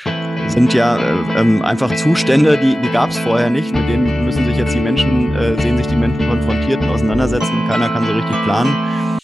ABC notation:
X:1
M:6/8
L:1/8
Q:3/8=65
K:Ador
V:1 name="Glockenspiel"
z6 | z6 | z6 | z6 |
c' e'2 d' c'2 |]
V:2 name="Clean electric guitar"
[A,,E,A,CEB] [A,CEB] [A,CEB] [A,,E,A,CEB] [A,CEB]2 | [A,,E,A,CEB] [A,CEB] [A,CEB] [A,,E,A,CEB] [A,CEB]2 | [D,A,DFA] [DFA] [A,DFA] [D,A,DFA] [A,DFA]2 | [D,A,DFA] [DFA] [A,DFA] [D,A,DFA] [A,DFA]2 |
[A,,E,A,CEB] [A,,E,A,CEB] [A,,E,A,CEB] [A,,E,A,CEB] [A,,E,A,CEB]2 |]
V:3 name="Fingered electric bass" clef=bass
z6 | z6 | D,, D,, D,,2 D,, D,, | D,, D,, D,,2 D,, G,,, |
z6 |]